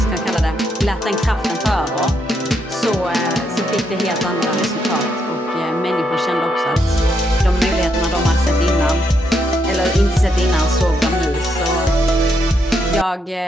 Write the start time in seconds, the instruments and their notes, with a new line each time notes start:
Already playing: analog polysynth A3 A4 B4 C5 G5, tine electric piano A3 E4 G4 B4 C5, riser
0.17 closed hi-hat
0.27 analog polysynth A3 A4 B4 C5 G5, snare, closed hi-hat
0.33 closed hi-hat
0.38 kick, closed hi-hat
0.49 analog polysynth A3 A4 B4 C5 G5
0.59 snare, closed hi-hat
0.65 closed hi-hat
0.70 closed hi-hat
0.75 closed hi-hat
0.81 analog polysynth A3 A4 B4 C5 A5, kick, snare, closed hi-hat
1.01 tine electric piano A3 E4 G4 B4 C5, closed hi-hat
1.13 analog polysynth A3 A4 B4 C5 A5, closed hi-hat
1.18 closed hi-hat
1.23 kick, closed hi-hat
1.34 analog polysynth C4 G4 B4 D5 G5
1.44 snare, closed hi-hat
1.50 closed hi-hat
1.55 closed hi-hat
1.60 tine electric piano C3, closed hi-hat
1.65 tine electric piano C4 E4 B4 D5, analog polysynth C4 G4 B4 D5 E5, kick, snare, closed hi-hat
1.87 closed hi-hat
1.98 analog polysynth C4 G4 B4 D5 E5, closed hi-hat
2.03 closed hi-hat
2.08 kick, closed hi-hat
2.19 analog polysynth C4 G4 B4 D5 E5
2.30 snare, closed hi-hat
2.35 closed hi-hat
2.40 closed hi-hat
2.46 closed hi-hat
2.51 analog polysynth C4 G4 B4 D5 G5, kick, snare, closed hi-hat
2.70 tine electric piano C3 C4 E4 B4, closed hi-hat
2.74 tine electric piano D5
2.83 analog polysynth C4 G4 B4 D5 G5, snare, closed hi-hat
2.88 closed hi-hat
2.93 kick, closed hi-hat
3.04 analog polysynth C4 G4 B4 D5 G5
3.15 snare, closed hi-hat
3.20 closed hi-hat
3.25 closed hi-hat
3.31 tine electric piano B2, closed hi-hat
3.35 tine electric piano B3 A4 C#5 D#5, analog polysynth B3 F#4 A4 C#5 D#5, kick, snare, closed hi-hat
3.57 snare, closed hi-hat
3.68 analog polysynth B3 F#4 A4 C#5 D#5, closed hi-hat
3.73 closed hi-hat
3.78 kick, snare, closed hi-hat
3.89 analog polysynth B3 F#4 A4 C#5 D#5
4.00 snare, closed hi-hat
4.05 closed hi-hat
4.11 closed hi-hat
4.16 tine electric piano B2, closed hi-hat
4.20 tine electric piano B3 A4 C#5 D#5, analog polysynth B3 F#4 A4 C#5 D#5, kick, snare, closed hi-hat
4.42 snare, closed hi-hat
4.53 analog polysynth B3 F#4 A4 C#5 D#5, closed hi-hat
4.58 closed hi-hat
4.64 kick, snare, closed hi-hat
4.74 analog polysynth B3 F#4 A4 C#5 D#5
4.85 snare, closed hi-hat
4.90 closed hi-hat
4.96 closed hi-hat
5.01 tine electric piano B2, closed hi-hat
5.05 tine electric piano B3 A4 D5
5.47 tine electric piano B2 B3 A4 D5
5.89 tine electric piano B2 B3 A4 D5
6.11 tine electric piano B2 B3 A4 D5
6.32 tine electric piano B2 B3 A4 D5
6.53 tine electric piano B2 B3 A4 D5
6.76 808-style bass A1, analog polysynth A3 A4 B4 C5 G5, synth pluck E4 E5, digital synth lead G5, kick, closed hi-hat, crash, sub drop
6.98 closed hi-hat
7.08 analog polysynth A3 A4 B4 C5 G5, digital synth lead G5
7.19 closed hi-hat
7.30 analog polysynth A3 A4 B4 C5 G5, digital synth lead G5
7.40 synth pluck G4 G5, kick, closed hi-hat
7.62 analog polysynth A3 A4 B4 C5 A5, digital synth lead A5, snare, closed hi-hat
7.72 synth pluck E4 E5
7.83 closed hi-hat
7.93 analog polysynth A3 A4 B4 C5 A5, digital synth lead A5
8.04 closed hi-hat
8.15 analog polysynth C4 G4 B4 D5 G5, digital synth lead G5
8.25 808-style bass C2, open hi-hat
8.47 analog polysynth C4 G4 B4 D5 E5, synth pluck D4 D5, digital synth lead E5, closed hi-hat
8.68 synth pluck D4 D5, closed hi-hat
8.78 analog polysynth C4 G4 B4 D5 E5, digital synth lead E5
8.89 closed hi-hat
9.00 analog polysynth C4 G4 B4 D5 E5, digital synth lead E5
9.10 kick, closed hi-hat
9.32 analog polysynth C4 G4 B4 D5 G5, synth pluck E4 E5, digital synth lead G5, snare, closed hi-hat
9.53 synth pluck E4 E5, closed hi-hat
9.64 analog polysynth C4 G4 B4 D5 G5, digital synth lead G5
9.74 closed hi-hat
9.85 analog polysynth C4 G4 B4 D5 G5, digital synth lead G5, snare
9.95 synth pluck F4 F5, kick, open hi-hat
10.17 808-style bass B1, analog polysynth B3 F#4 A4 C#5 D#5, synth pluck F#4 F#5, digital synth lead D#5, kick, closed hi-hat
10.38 closed hi-hat
10.49 analog polysynth B3 F#4 A4 C#5 D#5, digital synth lead D#5
10.59 closed hi-hat
10.70 analog polysynth B3 F#4 A4 C#5 D#5, digital synth lead D#5
10.81 synth pluck A4 A5, kick, closed hi-hat
11.02 analog polysynth B3 F#4 A4 C#5 F#5, digital synth lead F#5, snare, closed hi-hat
11.13 synth pluck F#4 F#5
11.23 closed hi-hat
11.34 analog polysynth B3 F#4 A4 C#5 F#5, digital synth lead F#5
11.45 closed hi-hat
11.55 analog polysynth B3 F#4 A4 C#5 F#5, digital synth lead F#5
11.66 open hi-hat
11.87 808-style bass E1, analog polysynth E3 E4 A4 B4 D5, synth pluck E4 E5, digital synth lead D5, closed hi-hat
12.08 synth pluck E4 E5, closed hi-hat
12.19 analog polysynth E3 E4 A4 B4 D5, digital synth lead D5
12.30 closed hi-hat
12.40 analog polysynth E3 E4 A4 B4 D5, digital synth lead D5
12.51 kick, closed hi-hat
12.72 analog polysynth E3 E4 A4 B4 E5, synth pluck F4 F5, digital synth lead E5, snare, closed hi-hat
12.93 analog polysynth E3 E4 A4 B4 G5, synth pluck E4 E5, digital synth lead G5, closed hi-hat